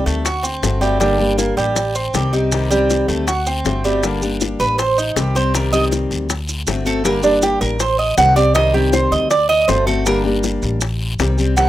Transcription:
Already playing: steel-string acoustic guitar D#3 G3 C4 G4
0.06 upright bass D2, cuban tres A3, high bongo, short guiro, maracas
0.25 cuban tres F#4, muted steel-string acoustic guitar stroke, high bongo, long guiro, maracas
0.43 cuban tres C4, high bongo, maracas
0.63 upright bass G1, steel-string acoustic guitar D3 A3 C4 F#4, high bongo, low bongo, short guiro, maracas
0.81 cuban tres G3, steel-string acoustic guitar A3 C4 F#4, short guiro, maracas
1.00 steel-string acoustic guitar D3 G3 A#3 D4 G4, cuban tres G3, high bongo, long guiro, maracas
1.19 steel-string acoustic guitar G3 A#3 D4 G4
1.38 cuban tres A#3, high bongo, short guiro, maracas
1.57 upright bass A1, cuban tres G3, short guiro, maracas
1.76 muted steel-string acoustic guitar stroke, high bongo, long guiro, maracas
1.95 cuban tres C4, maracas
2.14 upright bass C2, steel-string acoustic guitar D#3 G3 C4 G4, cuban tres G4, high bongo, low bongo, short guiro, maracas
2.33 steel-string acoustic guitar G3 C4 G4, cuban tres D#4, short guiro, maracas
2.51 steel-string acoustic guitar C3 D#3 G3 C4 G4, high bongo, long guiro, maracas
2.71 steel-string acoustic guitar D#3 G3 C4 G4, cuban tres G3, high bongo, maracas
2.90 high bongo, short guiro, maracas
3.08 upright bass D2, cuban tres A3, high bongo, short guiro, maracas
3.27 cuban tres F#4, muted steel-string acoustic guitar stroke, high bongo, long guiro, maracas
3.47 cuban tres C4, high bongo, maracas
3.65 upright bass G1, steel-string acoustic guitar D3 A3 C4 F#4, high bongo, low bongo, short guiro, maracas
3.84 cuban tres G3, steel-string acoustic guitar A3 C4 F#4, short guiro, maracas
4.03 steel-string acoustic guitar D3 G3 A#3 D4 G4, high bongo, long guiro, maracas
4.22 steel-string acoustic guitar G3 A#3 D4 G4, maracas
4.41 high bongo, short guiro, maracas
4.60 upright bass A1, cuban tres B4, short guiro, maracas
4.78 cuban tres C5, muted steel-string acoustic guitar stroke, high bongo, long guiro, maracas
4.98 cuban tres D#4, maracas
5.16 upright bass C2, steel-string acoustic guitar D#3 G3 C4 G4, cuban tres G4, high bongo, low bongo, short guiro, maracas
5.35 steel-string acoustic guitar G3 C4 G4, cuban tres C5, short guiro, maracas
5.54 steel-string acoustic guitar C3 D#3 G3 C4 G4, cuban tres A#4, high bongo, long guiro, maracas
5.73 steel-string acoustic guitar D#3 G3 C4 G4, cuban tres D#5, high bongo, maracas
5.91 high bongo, short guiro, maracas
6.10 upright bass D2, high bongo, short guiro, maracas
6.29 muted steel-string acoustic guitar stroke, high bongo, long guiro, maracas
6.49 high bongo, maracas
6.67 upright bass G1, steel-string acoustic guitar D3 A3 C4 F#4, high bongo, low bongo, short guiro, maracas
6.85 steel-string acoustic guitar A3 C4 F#4, cuban tres A4, short guiro, maracas
7.03 steel-string acoustic guitar D3 G3 A#3 D4 G4, cuban tres A#4, high bongo, long guiro, maracas
7.22 steel-string acoustic guitar G3 A#3 D4 G4, cuban tres D4, maracas
7.42 cuban tres G4, high bongo, short guiro, maracas
7.61 upright bass A1, cuban tres A#4, short guiro, maracas
7.79 cuban tres C5, muted steel-string acoustic guitar stroke, high bongo, long guiro, maracas
7.99 cuban tres D#5
8.17 upright bass C2, steel-string acoustic guitar D#3 G3 C4 G4, cuban tres F#5, high bongo, low bongo, short guiro, maracas
8.36 steel-string acoustic guitar G3 C4 G4, cuban tres D5, short guiro, maracas
8.54 steel-string acoustic guitar C3 D#3 G3 C4 G4, cuban tres D#5, high bongo, long guiro, maracas
8.73 steel-string acoustic guitar D#3 G3 C4 G4, cuban tres G4, high bongo
8.93 cuban tres C5, high bongo, short guiro, maracas
9.11 upright bass D2, cuban tres D#5, high bongo, short guiro, maracas
9.30 cuban tres D5, muted steel-string acoustic guitar stroke, high bongo, long guiro, maracas
9.49 cuban tres D#5, high bongo
9.68 upright bass G1, steel-string acoustic guitar D3 A3 C4 F#4, cuban tres C5, high bongo, low bongo, short guiro, maracas
9.86 steel-string acoustic guitar A3 C4 F#4, cuban tres A4, short guiro, maracas
10.06 steel-string acoustic guitar D3 G3 A#3 D4 G4, cuban tres A#4, high bongo, long guiro, maracas
10.24 steel-string acoustic guitar G3 A#3 D4 G4
10.43 high bongo, short guiro, maracas
10.62 upright bass A1, short guiro, maracas
10.81 muted steel-string acoustic guitar stroke, high bongo, long guiro, maracas
11.19 upright bass C2, steel-string acoustic guitar D#3 G3 C4 G4, high bongo, low bongo, short guiro, maracas
11.38 steel-string acoustic guitar G3 C4 G4, short guiro, maracas
11.56 steel-string acoustic guitar C3 D#3 G3 C4 G4, cuban tres F#5, high bongo, long guiro, maracas

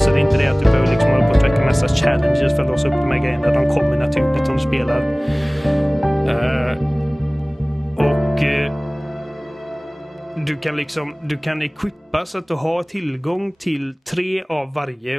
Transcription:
Already playing: fingered electric bass G1, grand piano G2 D3 G4 A#4 D5, string section D3 A#3 G4
0.30 fingered electric bass G1, floor tom, hi-hat pedal, open hi-hat, tambourine
0.65 fingered electric bass A1, grand piano A2 E3 E4 A4 C#5, string section E3 A3 E4, kick, snare, tambourine
0.84 snare
0.99 fingered electric bass A1, grand piano D4 D5 A5, tambourine
1.20 grand piano F5, high tom
1.34 fingered electric bass A1, grand piano C#4 E4 A4 C#5 E5, kick, mid tom, tambourine
1.53 grand piano C#3 C#5 D5
1.70 fingered electric bass A1, floor tom, tambourine
1.90 floor tom
2.03 fingered electric bass D2, string section D3 F3 D4, grand piano F3 D4 E4 D5
2.22 grand piano D4 D5
2.41 fingered electric bass D2
2.73 fingered electric bass D2, grand piano D4 D5
2.92 grand piano F4 F5
3.11 fingered electric bass D2
3.43 fingered electric bass D2, grand piano D4 D5
3.79 fingered electric bass D2, grand piano D4 D5
4.16 fingered electric bass D2, grand piano C4 C5
4.36 grand piano C4 C5
4.53 fingered electric bass D2, string section A#3 G4
4.88 grand piano D4 D5
5.27 fingered electric bass D2
5.64 fingered electric bass D2, grand piano G3 C4 D4 D5
6.03 fingered electric bass D2, grand piano G4 G5
6.42 fingered electric bass D2
6.80 fingered electric bass D2
7.19 fingered electric bass D2
7.60 fingered electric bass D2
7.98 grand piano D2 A3 E4 F4, fingered electric bass D2, string section D3 F3 E5
8.03 grand piano D5

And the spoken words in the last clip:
Så det är inte det att du behöver liksom hålla på att tracka massa challenges för att låsa upp de här grejerna. De kommer naturligt om du spelar. Uh, och uh, du kan liksom, du kan equippa så att du har tillgång till tre av varje